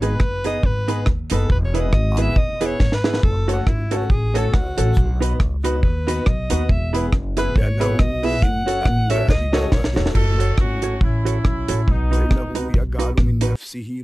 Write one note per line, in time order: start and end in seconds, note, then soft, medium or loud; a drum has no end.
0.00 0.14 G#1 loud
0.00 0.15 B3 medium
0.00 0.16 D#4 medium
0.00 0.13 D#4 medium
0.00 0.16 G#4 medium
0.00 0.13 G#4 loud
0.00 0.16 B4 medium
0.00 0.13 B4 loud
0.00 0.46 B4 loud
0.00 closed hi-hat medium
0.20 0.57 F#1 medium
0.20 kick loud
0.20 cross-stick loud
0.44 0.59 B3 medium
0.44 0.56 D#4 medium
0.44 0.59 D#4 medium
0.44 0.59 G#4 medium
0.44 0.56 G#4 medium
0.44 0.59 B4 medium
0.44 0.57 B4 medium
0.44 0.67 D#5 loud
0.44 closed hi-hat medium
0.63 1.00 G#1 medium
0.63 1.08 B4 medium
0.63 muted hollow-body jazz guitar stroke medium
0.63 kick loud
0.88 1.02 B3 medium
0.88 1.02 D#4 medium
0.88 0.99 D#4 medium
0.88 1.02 G#4 medium
0.88 1.00 G#4 medium
0.88 1.03 B4 loud
0.88 1.00 B4 medium
0.88 closed hi-hat medium
1.06 1.28 D#2 medium
1.06 muted hollow-body jazz guitar stroke soft
1.06 kick loud
1.06 cross-stick loud
1.30 1.47 F#1 loud
1.30 1.45 B3 medium
1.30 1.45 D#4 medium
1.30 1.43 D#4 medium
1.30 1.46 G#4 medium
1.30 1.43 G#4 loud
1.30 1.50 A4 medium
1.30 1.46 B4 medium
1.30 1.43 B4 loud
1.30 closed hi-hat loud
1.50 1.93 E1 loud
1.50 1.58 B4 medium
1.50 kick loud
1.65 1.82 C#5 medium
1.74 1.88 B3 medium
1.74 1.86 E4 medium
1.74 1.89 E4 medium
1.74 1.89 G#4 medium
1.74 1.86 G#4 medium
1.74 1.86 B4 loud
1.74 1.89 B4 loud
1.74 closed hi-hat medium
1.81 1.93 D#5 medium
1.93 2.30 G#1 medium
1.93 2.23 D#5 loud
1.93 kick loud
1.93 cross-stick loud
2.17 2.32 B3 medium
2.17 2.29 E4 medium
2.17 2.32 E4 medium
2.17 2.29 G#4 medium
2.17 2.32 G#4 medium
2.17 2.32 B4 loud
2.17 2.30 B4 medium
2.17 closed hi-hat medium
2.22 2.39 E5 loud
2.36 2.73 E1 medium
2.36 2.68 D#5 loud
2.36 muted hollow-body jazz guitar stroke soft
2.36 kick loud
2.60 2.75 B3 medium
2.60 2.72 E4 medium
2.60 2.75 E4 medium
2.60 2.75 G#4 medium
2.60 2.73 G#4 medium
2.60 2.76 B4 loud
2.60 2.73 B4 medium
2.60 closed hi-hat medium
2.66 2.96 C#5 medium
2.80 3.17 G#1 medium
2.80 muted hollow-body jazz guitar stroke soft
2.80 kick loud
2.80 snare medium
2.92 3.23 B4 medium
2.92 snare medium
3.04 3.18 B3 medium
3.04 3.16 E4 medium
3.04 3.19 E4 medium
3.04 3.19 G#4 medium
3.04 3.16 G#4 medium
3.04 3.19 B4 medium
3.04 3.16 B4 medium
3.04 snare loud
3.14 snare medium
3.23 3.60 F#1 loud
3.23 3.51 A4 medium
3.23 kick loud
3.47 3.62 A3 medium
3.47 3.62 C#4 medium
3.47 3.62 F#4 medium
3.47 3.59 F#4 medium
3.47 3.59 A4 loud
3.47 3.62 A4 loud
3.47 3.60 C#5 medium
3.47 closed hi-hat medium
3.53 3.69 F#4 medium
3.67 4.04 G#1 medium
3.67 3.98 E4 medium
3.67 kick loud
3.67 cross-stick loud
3.91 4.05 A3 medium
3.91 4.05 C#4 medium
3.91 4.02 F#4 medium
3.91 4.06 F#4 medium
3.91 4.03 A4 medium
3.91 4.06 A4 loud
3.91 4.03 C#5 medium
3.91 closed hi-hat medium
3.97 4.13 F#4 medium
4.10 4.47 A1 medium
4.10 4.41 G#4 medium
4.10 muted hollow-body jazz guitar stroke soft
4.10 kick loud
4.34 4.48 A3 medium
4.34 4.48 C#4 medium
4.34 4.48 F#4 medium
4.34 4.46 F#4 medium
4.34 4.49 A4 loud
4.34 4.46 A4 loud
4.34 4.46 C#5 medium
4.34 closed hi-hat medium
4.39 4.55 A4 medium
4.53 4.74 C#2 medium
4.53 5.21 F#4 medium
4.53 muted hollow-body jazz guitar stroke medium
4.53 kick loud
4.53 cross-stick loud
4.77 4.94 A1 medium
4.77 4.92 A3 medium
4.77 4.92 C#4 medium
4.77 4.89 F#4 medium
4.77 4.92 F#4 medium
4.77 4.89 A4 medium
4.77 4.92 A4 loud
4.77 4.89 C#5 medium
4.77 closed hi-hat loud
4.97 5.34 B1 loud
4.97 kick loud
5.20 5.35 B3 medium
5.20 5.32 D#4 medium
5.20 5.35 D#4 medium
5.20 5.35 F#4 medium
5.20 5.32 F#4 medium
5.20 5.35 B4 loud
5.20 5.32 B4 medium
5.20 closed hi-hat medium
5.40 5.83 C#2 medium
5.40 kick loud
5.40 cross-stick loud
5.63 5.78 B3 medium
5.63 5.78 D#4 medium
5.63 5.75 D#4 medium
5.63 5.78 F#4 medium
5.63 5.75 F#4 medium
5.63 5.78 B4 loud
5.63 5.76 B4 loud
5.63 closed hi-hat medium
5.82 6.20 D#2 medium
5.82 6.29 B4 medium
5.82 muted hollow-body jazz guitar stroke soft
5.82 kick loud
6.07 6.21 B3 loud
6.07 6.21 D#4 medium
6.07 6.18 D#4 medium
6.07 6.22 F#4 medium
6.07 6.19 F#4 loud
6.07 6.22 B4 loud
6.07 6.19 B4 medium
6.07 closed hi-hat loud
6.26 6.47 B1 medium
6.26 6.73 D#5 loud
6.26 kick loud
6.26 cross-stick loud
6.50 6.67 D#2 medium
6.50 6.64 B3 medium
6.50 6.61 D#4 medium
6.50 6.65 D#4 medium
6.50 6.62 F#4 medium
6.50 6.65 F#4 medium
6.50 6.62 B4 medium
6.50 6.65 B4 medium
6.50 closed hi-hat loud
6.69 7.13 E1 loud
6.69 6.95 E5 medium
6.69 kick loud
6.93 7.08 B3 medium
6.93 7.04 E4 medium
6.93 7.08 E4 medium
6.93 7.05 G#4 medium
6.93 7.08 G#4 medium
6.93 7.05 B4 medium
6.93 7.08 B4 loud
6.93 closed hi-hat medium
7.12 7.49 F#1 loud
7.12 kick loud
7.12 cross-stick loud
7.37 7.51 B3 medium
7.37 7.48 E4 medium
7.37 7.51 E4 medium
7.37 7.48 G#4 medium
7.37 7.51 G#4 medium
7.37 7.51 B4 loud
7.37 7.49 B4 medium
7.37 7.60 B4 loud
7.37 closed hi-hat medium
7.56 7.92 G#1 loud
7.56 8.02 C#5 medium
7.56 muted hollow-body jazz guitar stroke soft
7.56 kick loud
7.79 7.94 B3 medium
7.79 7.94 E4 medium
7.79 7.91 E4 medium
7.79 7.94 G#4 medium
7.79 7.92 G#4 medium
7.79 7.94 B4 loud
7.79 7.92 B4 loud
7.79 closed hi-hat medium
7.99 8.42 B1 loud
7.99 8.26 D#5 loud
7.99 muted hollow-body jazz guitar stroke soft
7.99 kick loud
7.99 cross-stick loud
8.23 8.37 B3 medium
8.23 8.37 E4 medium
8.23 8.34 E4 medium
8.23 8.38 G#4 medium
8.23 8.35 G#4 medium
8.23 8.38 B4 medium
8.23 8.35 B4 medium
8.23 8.45 E5 loud
8.23 open hi-hat medium
8.42 8.79 F#1 loud
8.42 9.12 F#5 loud
8.42 kick loud
8.42 hi-hat pedal medium
8.66 8.80 C#4 medium
8.66 8.81 F#4 medium
8.66 8.78 F#4 medium
8.66 8.81 A4 medium
8.66 8.78 A4 medium
8.66 8.81 C#5 medium
8.66 8.78 C#5 medium
8.66 closed hi-hat medium
8.85 9.22 A1 medium
8.85 kick loud
8.85 cross-stick loud
9.09 9.24 C#4 loud
9.09 9.24 F#4 medium
9.09 9.21 F#4 medium
9.09 9.24 A4 medium
9.09 9.21 A4 loud
9.09 9.24 C#5 loud
9.09 9.22 C#5 loud
9.09 9.29 E5 loud
9.09 closed hi-hat medium
9.29 9.65 C#2 medium
9.29 9.69 D#5 medium
9.29 muted hollow-body jazz guitar stroke soft
9.29 kick loud
9.29 snare medium
9.52 9.67 C#4 medium
9.52 9.67 F#4 medium
9.52 9.64 F#4 medium
9.52 9.67 A4 medium
9.52 9.64 A4 loud
9.52 9.67 C#5 loud
9.52 9.65 C#5 medium
9.52 snare medium
9.72 9.93 B1 medium
9.72 9.95 C#5 medium
9.72 muted hollow-body jazz guitar stroke soft
9.72 kick loud
9.72 snare medium
9.84 snare medium
9.96 10.12 E1 loud
9.96 10.10 C#4 medium
9.96 10.07 F#4 medium
9.96 10.10 F#4 medium
9.96 10.10 A4 medium
9.96 10.07 A4 medium
9.96 10.08 C#5 loud
9.96 10.11 C#5 loud
9.96 snare loud
10.06 snare loud
10.15 10.52 F#1 loud
10.15 10.56 F#4 medium
10.15 10.56 A4 loud
10.15 kick loud
10.15 crash medium
10.39 10.50 F#4 medium
10.39 10.51 A4 medium
10.39 10.51 C#5 medium
10.39 closed hi-hat medium
10.58 10.95 G#1 medium
10.58 10.99 C#4 medium
10.58 10.99 F#4 medium
10.58 kick loud
10.58 cross-stick loud
10.82 10.94 F#4 medium
10.82 10.94 A4 medium
10.82 10.94 C#5 medium
10.82 closed hi-hat medium
11.01 11.38 A1 medium
11.01 11.89 C#4 medium
11.01 11.89 E4 medium
11.01 muted hollow-body jazz guitar stroke soft
11.01 kick loud
11.25 11.37 F#4 medium
11.25 11.37 A4 medium
11.25 11.37 C#5 medium
11.25 closed hi-hat medium
11.44 11.66 B1 loud
11.44 muted hollow-body jazz guitar stroke soft
11.44 kick loud
11.44 cross-stick loud
11.68 11.85 A1 medium
11.68 11.80 F#4 medium
11.68 11.80 A4 medium
11.68 11.80 C#5 medium
11.68 closed hi-hat loud
11.88 12.25 B1 loud
11.88 12.75 B3 medium
11.88 12.76 D#4 medium
11.88 kick loud
12.11 12.23 D#4 medium
12.11 12.23 F#4 medium
12.11 12.23 B4 medium
12.11 closed hi-hat medium
12.31 12.68 C#2 medium
12.31 kick loud
12.31 cross-stick loud
12.55 12.66 D#4 medium
12.55 12.67 F#4 medium
12.55 12.67 B4 medium
12.55 closed hi-hat medium
12.74 13.11 B1 medium
12.74 muted hollow-body jazz guitar stroke soft
12.74 kick loud
12.99 13.10 D#4 medium
12.99 13.10 F#4 loud
12.99 13.10 B4 medium
12.99 closed hi-hat medium
13.17 13.55 A1 medium
13.17 muted hollow-body jazz guitar stroke soft
13.17 kick loud
13.17 cross-stick loud
13.41 13.53 D#4 medium
13.41 13.53 F#4 medium
13.41 13.53 B4 medium
13.41 closed hi-hat loud